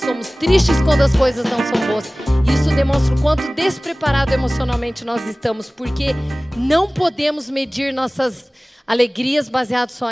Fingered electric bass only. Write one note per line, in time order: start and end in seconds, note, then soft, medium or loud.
0.48 0.68 A#1 medium
0.70 1.10 C2 medium
2.28 2.47 C2 medium
2.49 2.90 D2 medium
2.94 3.35 C2 medium
4.07 4.26 A#1 medium
4.29 4.69 C2 loud
5.86 6.06 C2 loud
6.08 6.49 D2 loud
6.53 6.93 C2 loud
7.65 7.85 D#2 medium
7.87 8.28 F2 medium